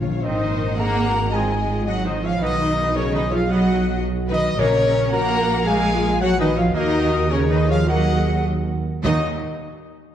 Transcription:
Already playing: F4 C#5 F5
0.07 A#2
0.15 A#2
0.22 G#1 D#3 C4 D#4 C5 D#5
0.52 A#4
0.76 A#3 G#4 A#4 F#5 A#5
1.06 F#4
1.32 D#3 G#3 C4 F4 G#4 D#5 G#5
1.86 F#3 D#4 F#4 D#5 F#5
2.05 D#3 D#4 C5 D#5
2.22 F3 F4 C#5 F5
2.40 B1 D#3 F#3 B3 D#4 B4 D#5
2.95 C#3 C#4 G#4 A#4 C#5
3.13 D#3 D#4 B4 D#5
3.31 F3 F4 C#5 F5
3.48 F#3 B3 F#4 D#5 F#5
4.30 D#3 D#4 B4 D#5
4.56 A#1 A#2 C#3 F#3 A#3 C#4 A#4 C#5
5.10 A#3 F#4 A#4 F#5 A#5
5.65 F#3 G#3 A#3 G#4 A#4 F5 G#5
5.93 F4
6.20 F#3 F#4 C#5 F#5
6.38 D#3 D#4 B4 D#5
6.55 F3 F4 C#5 F5
6.74 D#2 D#3 F#3 A#3 D#4 F#4 A#4 D#5
7.29 C#3 C#4 G#4 A#4 C#5
7.49 D#3 D#4 B4 D#5
7.67 F3 F4 C#5 F5
7.72 F5
7.87 F#3 A#3 F#4 A#4 D#5 F#5
8.16 G#4
8.46 F#4
9.03 D#2 A#2 D#3 F#3 A#3 D#4 D#5

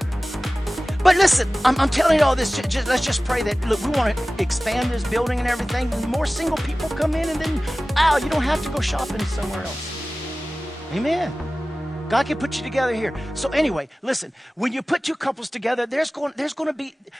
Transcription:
Already playing: G#3 D#4 F#4 A#4 B4
0.01 D#4, kick, closed hi-hat
0.12 G#2 D#4, closed hi-hat
0.23 D#4 B4, open hi-hat
0.34 G#1 D#4, closed hi-hat
0.45 D#4, kick, clap, closed hi-hat
0.56 D#4 G#4, closed hi-hat
0.67 G#1 G#4, open hi-hat
0.78 G#1 D#4, closed hi-hat
0.89 D#4 D#5, kick, closed hi-hat
0.99 G#1 G#4, closed hi-hat
1.10 D#4 G#4, open hi-hat
1.21 G#1 G#4 B4, closed hi-hat
1.32 D#4 B4, kick, clap, closed hi-hat
1.43 G#4, closed hi-hat, high conga
1.54 G#1 G#4, open hi-hat
1.65 G#1 D#4 A#4, closed hi-hat
1.76 G#4, kick, closed hi-hat
1.87 G#2 G#4, closed hi-hat
1.98 G#4 B4, open hi-hat
2.09 G#1 D#4, closed hi-hat, high conga
2.20 G#4, kick, clap, closed hi-hat
2.31 G#4, closed hi-hat
2.42 G#1 G#4, open hi-hat, high conga
2.53 G#2 D#4 G#4, closed hi-hat
2.64 A#3 D4 F4 D5, kick, closed hi-hat
2.75 A#1 F4 A#4, closed hi-hat
2.86 F4 A#4, open hi-hat
2.97 A#1 F4 D5, closed hi-hat
3.07 D4 A#4, kick, clap, closed hi-hat
3.18 F4, closed hi-hat
3.29 A#1 F4 A#4, open hi-hat
3.40 A#1 D4 G#4, closed hi-hat
3.51 F4, kick, closed hi-hat
3.62 A#2 F4, closed hi-hat
3.73 F4 D5, open hi-hat
3.84 A#1 D4, closed hi-hat
3.95 F4, kick, clap, closed hi-hat
4.06 F4 A#4, closed hi-hat
4.17 A#1 A#4, open hi-hat
4.28 A#1 D4 F4, closed hi-hat
4.39 D4 F5, kick, closed hi-hat
4.50 A#1 A#4, closed hi-hat
4.61 A#4, open hi-hat
4.71 A#1 A#4 D5, closed hi-hat
4.83 D4 D5, kick, clap, closed hi-hat
4.93 A#4, closed hi-hat, high conga
5.04 A#1 A#4, open hi-hat
5.15 A#1 D4 A#4, closed hi-hat
5.26 A#4, kick, closed hi-hat
5.37 A#2 A#4, closed hi-hat
5.48 A#4 D5, open hi-hat
5.59 A#1 D4, closed hi-hat, high conga
5.70 A#4, kick, clap, closed hi-hat
5.81 A#4, closed hi-hat
5.92 A#1 D5, open hi-hat, high conga
6.03 A#1 D4 A#4, closed hi-hat
6.14 G#3 C#4 F#4 D#5, kick, closed hi-hat
6.25 F#1 F#4 G#4, closed hi-hat
6.36 F#4 G#4, open hi-hat
6.47 F#1 F#4 C#5, closed hi-hat
6.58 C#4 B4, kick, clap, closed hi-hat
6.69 F#4, closed hi-hat
6.80 F#1 F#4 G#4, open hi-hat
6.91 F#1 C#4 A#4, closed hi-hat
7.02 F#4, kick, closed hi-hat
7.13 F#2 F#4, closed hi-hat
7.23 F#4 C#5, open hi-hat
7.34 F#1 C#4, closed hi-hat
7.45 F#4, kick, clap, closed hi-hat
7.56 F#4 G#4, closed hi-hat
7.67 F#1 B4, open hi-hat
7.78 F#1 C#4 F#4, closed hi-hat
7.89 C#4 G#4 C#5, kick, closed hi-hat
8.00 F#1 F#4 G#4, closed hi-hat
8.11 F#4 G#4, open hi-hat
8.22 F#1 F#4 C#5, closed hi-hat
8.33 C#4 A#4, kick, clap, closed hi-hat
8.44 F#4, closed hi-hat, high conga
8.55 F#1 F#4 G#4, open hi-hat
8.66 F#1 C#4 G#4, closed hi-hat
8.77 F#4, kick, closed hi-hat
8.88 F#2 F#4, closed hi-hat
8.99 F#4 C#5, open hi-hat
9.10 F#1 C#4, closed hi-hat, high conga
9.21 F#4, kick, clap, closed hi-hat
9.32 F#4 G#4, closed hi-hat
9.42 F#1 F#4, open hi-hat, high conga
9.53 F#2 C#4 F#4, closed hi-hat
9.64 D#2 D#3 D#4 F4 F#4 A#4, downlifter
11.40 D#2
13.15 G#1 G#3 B4

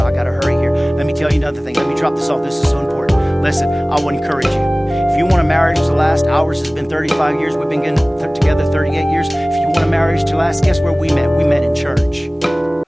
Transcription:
Already playing: F1 F3 D4 G4 B4 C5
0.01 D5
0.38 E3 C#5
0.42 E1 D4 F4 G#4 D5, closed hi-hat
1.31 kick, closed hi-hat
1.75 E3 D4 F4 G#4, cross-stick, closed hi-hat
2.21 B4 F5
2.63 F#1 G#4 D5, kick, closed hi-hat
2.88 F4 B4
3.09 F1 F3 D4 G4 G#4 G5, kick, closed hi-hat
3.18 A4
3.49 G5
3.57 F5
3.97 closed hi-hat
4.02 F5
4.42 G1 F3 D4 G4 C5, cross-stick, closed hi-hat
4.46 G5
4.90 F5
5.30 F1, kick, closed hi-hat
5.74 E1 E3 D4 F4 G#4, closed hi-hat
5.80 D5
6.65 closed hi-hat
7.08 E3 D4 F4 G#4, cross-stick, closed hi-hat
7.54 G#4 D5
7.77 B4 F5
7.97 F#1, kick, closed hi-hat
8.21 D5 G#5
8.41 F1 F3 D4 G4 A4, kick, closed hi-hat
8.45 D5
8.89 G5
9.30 F5, closed hi-hat
9.74 G1 F3 D4 G4 A4, cross-stick, closed hi-hat
10.63 F1 D5, kick, closed hi-hat
11.09 E1 E3 D4 F4 G#4 D5, closed hi-hat
11.97 kick, closed hi-hat
12.41 E3 D4 F4 B4, cross-stick, closed hi-hat

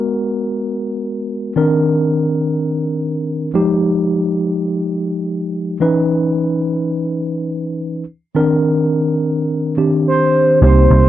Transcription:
Already playing: G#3 B3 F#4 A#4
1.56 D#3 C4 D4 A#4
3.54 F3 G#3 D#4 G4
5.80 E3 C#4 D#4 B4
8.35 D#3 C4 D4 A#4
9.77 D#3 C4 D4 G4
10.08 C5
10.62 C2 A#3 C4 D#4 G4 C5
10.90 C2

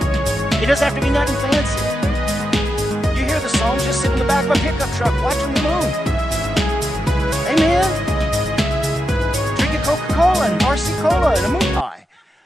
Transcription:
Already playing: E3 G#3 C#4 G#4 C#5
0.01 C#2 C#5, kick, closed hi-hat, cabasa
0.14 snare, closed hi-hat, cabasa
0.26 G#1, open hi-hat, cabasa
0.39 G#1, closed hi-hat, cabasa
0.51 C#2 E5, kick, snare, closed hi-hat, cabasa
0.64 closed hi-hat, cabasa
0.77 C#2, open hi-hat, cabasa
0.89 C#2, closed hi-hat, cabasa
1.02 G#1 D#3 B3 G#4 B4, kick, closed hi-hat, cabasa
1.15 closed hi-hat, cabasa
1.27 G#1 C#5, open hi-hat, cabasa
1.40 closed hi-hat, cabasa
1.52 G#1 D#5, kick, snare, closed hi-hat, cabasa
1.65 closed hi-hat, cabasa
1.77 G#1, open hi-hat, cabasa
1.90 closed hi-hat, cabasa
2.03 G#2 D#5, kick, closed hi-hat, cabasa
2.15 closed hi-hat, cabasa
2.28 G#2, open hi-hat, cabasa
2.40 G#2, closed hi-hat, cabasa
2.53 G#1 G#4, kick, snare, closed hi-hat, cabasa
2.66 closed hi-hat, cabasa
2.78 G#1, open hi-hat, cabasa
2.91 G#2, closed hi-hat, cabasa
3.03 F#1 C#3 F#3 A#3 F#4 A#4 D#5, kick, closed hi-hat, cabasa
3.16 closed hi-hat, cabasa
3.29 F#1 C#5, open hi-hat, cabasa
3.41 closed hi-hat, cabasa
3.54 C#2 C#5, kick, snare, closed hi-hat, cabasa
3.66 closed hi-hat, cabasa
3.79 C#2, open hi-hat, cabasa
3.92 closed hi-hat, cabasa
4.04 F#1 A#4, kick, closed hi-hat, cabasa
4.17 snare, closed hi-hat, cabasa
4.29 F#2, open hi-hat, cabasa
4.42 F#2, closed hi-hat, cabasa
4.55 F#1, kick, snare, closed hi-hat, cabasa
4.67 closed hi-hat, cabasa
4.80 F#1, open hi-hat, cabasa
4.92 F#1, closed hi-hat, cabasa
5.05 C#2 E3 G#3 E4 G#4 B4, kick, closed hi-hat, cabasa
5.18 closed hi-hat, cabasa
5.30 C#2 C#5, open hi-hat, cabasa
5.43 closed hi-hat, cabasa
5.56 C#2 D#5, kick, snare, closed hi-hat, cabasa
5.69 closed hi-hat, cabasa
5.81 C#2, open hi-hat, cabasa
5.94 closed hi-hat, cabasa
6.06 G#1 E5, kick, closed hi-hat, cabasa
6.19 closed hi-hat, cabasa
6.31 G#1, open hi-hat, cabasa
6.44 G#1, closed hi-hat, cabasa
6.56 C#2 G#4, kick, snare, closed hi-hat, cabasa
6.69 closed hi-hat, cabasa
6.82 C#2, open hi-hat, cabasa
6.94 G#1, closed hi-hat, cabasa
7.07 C#2 B4, kick, closed hi-hat, cabasa
7.20 closed hi-hat, cabasa
7.32 C#2 C#5, open hi-hat, cabasa
7.45 closed hi-hat, cabasa
7.57 G#1, kick, snare, closed hi-hat, cabasa
7.70 closed hi-hat, cabasa
7.83 G#1 D#5, open hi-hat, cabasa
7.95 closed hi-hat, cabasa
8.08 C#2, kick, closed hi-hat, cabasa
8.20 snare, closed hi-hat, cabasa
8.33 G#1, open hi-hat, cabasa
8.45 G#1, closed hi-hat, cabasa
8.58 C#2 E5, kick, snare, closed hi-hat, cabasa
8.71 closed hi-hat, cabasa
8.83 C#2, open hi-hat, cabasa
8.96 C#2, closed hi-hat, cabasa
9.08 G#1 B2 D#3 D#4 B4, kick, closed hi-hat, cabasa
9.21 closed hi-hat, cabasa
9.34 G#1 C#5, open hi-hat, cabasa
9.46 closed hi-hat, cabasa
9.59 G#1 D#5, kick, snare, closed hi-hat, cabasa
9.72 closed hi-hat, cabasa
9.84 G#1, open hi-hat, cabasa
9.97 closed hi-hat, cabasa
10.09 G#2 D#5, kick, closed hi-hat, cabasa
10.22 closed hi-hat, cabasa
10.34 G#2, open hi-hat, cabasa
10.47 G#2, closed hi-hat, cabasa
10.60 G#1 G#4, kick, snare, closed hi-hat, cabasa
10.73 closed hi-hat, cabasa
10.85 G#1, open hi-hat, cabasa
10.98 G#2, closed hi-hat, cabasa
11.10 F#1 A#2 C#3 F#3 C#4 F#4 A#4, kick, closed hi-hat, cabasa
11.23 closed hi-hat, cabasa
11.35 F#1 B4, open hi-hat, cabasa
11.48 kick, cabasa
11.61 C#2 C#5, kick, snare, closed hi-hat, cabasa
11.74 closed hi-hat, cabasa

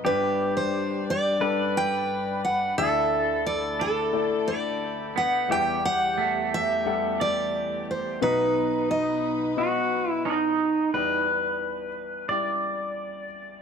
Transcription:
Already playing: B3
0.05 G1 G2 G3 D4 G4 B4 D5
0.57 C5
1.10 D5
1.40 G3 D4 A4 B4
1.77 G5
2.45 F#5
2.78 D2 D3 A3 E4 A4 D5 E5
3.46 D5
3.80 D4 A4
4.13 A3 E4 D5
4.48 D5
4.56 G4
5.16 B3 F#5
5.49 E2 E3 G3 G4 E5 G5
5.85 F#5
6.18 A3
6.54 E5
6.86 G3 A4 F#5
7.20 D5
7.91 C5
8.21 B1 B2 F#3 B3 D#4 F#4 B4 D#5
8.91 D#5
9.57 B3 F#4 D#5
10.11 E4
10.25 D#4
10.94 E2 E3 G3 E4 B4 D5
12.29 G3 E4 D5

